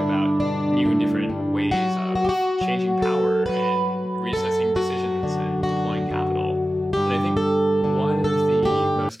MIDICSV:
0, 0, Header, 1, 2, 480
1, 0, Start_track
1, 0, Key_signature, 1, "major"
1, 0, Tempo, 869565
1, 960, Time_signature, 6, 3, 24, 8
1, 5018, End_track
2, 0, Start_track
2, 0, Title_t, "Twelve-string acoustic guitar"
2, 0, Program_c, 0, 25
2, 0, Note_on_c, 0, 43, 60
2, 0, Note_on_c, 0, 50, 53
2, 0, Note_on_c, 0, 62, 76
2, 0, Note_on_c, 0, 64, 86
2, 214, Note_off_c, 0, 62, 0
2, 221, Note_on_c, 0, 62, 78
2, 230, Note_on_c, 0, 47, 53
2, 235, Note_off_c, 0, 64, 0
2, 471, Note_off_c, 0, 47, 0
2, 473, Note_on_c, 0, 45, 56
2, 708, Note_off_c, 0, 43, 0
2, 715, Note_on_c, 0, 43, 57
2, 717, Note_off_c, 0, 45, 0
2, 944, Note_off_c, 0, 62, 0
2, 946, Note_on_c, 0, 66, 88
2, 955, Note_off_c, 0, 50, 0
2, 957, Note_on_c, 0, 54, 56
2, 958, Note_off_c, 0, 43, 0
2, 1182, Note_off_c, 0, 66, 0
2, 1189, Note_on_c, 0, 66, 81
2, 1240, Note_on_c, 0, 67, 74
2, 1256, Note_off_c, 0, 54, 0
2, 1257, Note_off_c, 0, 66, 0
2, 1264, Note_on_c, 0, 66, 88
2, 1278, Note_off_c, 0, 67, 0
2, 1441, Note_on_c, 0, 54, 53
2, 1669, Note_on_c, 0, 69, 91
2, 1907, Note_off_c, 0, 69, 0
2, 1909, Note_on_c, 0, 71, 86
2, 1920, Note_off_c, 0, 54, 0
2, 1926, Note_on_c, 0, 54, 51
2, 2155, Note_off_c, 0, 66, 0
2, 2375, Note_off_c, 0, 54, 0
2, 2389, Note_off_c, 0, 71, 0
2, 2391, Note_on_c, 0, 69, 86
2, 2411, Note_on_c, 0, 42, 64
2, 2625, Note_off_c, 0, 69, 0
2, 2628, Note_on_c, 0, 66, 79
2, 2888, Note_on_c, 0, 50, 56
2, 3103, Note_off_c, 0, 66, 0
2, 3109, Note_on_c, 0, 66, 76
2, 3364, Note_off_c, 0, 42, 0
2, 3370, Note_on_c, 0, 42, 55
2, 3817, Note_off_c, 0, 42, 0
2, 3824, Note_off_c, 0, 66, 0
2, 3826, Note_on_c, 0, 67, 91
2, 3845, Note_on_c, 0, 43, 69
2, 4064, Note_off_c, 0, 67, 0
2, 4066, Note_on_c, 0, 69, 83
2, 4320, Note_off_c, 0, 50, 0
2, 4327, Note_on_c, 0, 50, 55
2, 4544, Note_off_c, 0, 69, 0
2, 4550, Note_on_c, 0, 69, 78
2, 4757, Note_off_c, 0, 69, 0
2, 4762, Note_on_c, 0, 66, 61
2, 4777, Note_on_c, 0, 67, 99
2, 4801, Note_off_c, 0, 43, 0
2, 4801, Note_off_c, 0, 66, 0
2, 4807, Note_on_c, 0, 43, 54
2, 5018, Note_off_c, 0, 43, 0
2, 5018, Note_off_c, 0, 50, 0
2, 5018, Note_off_c, 0, 67, 0
2, 5018, End_track
0, 0, End_of_file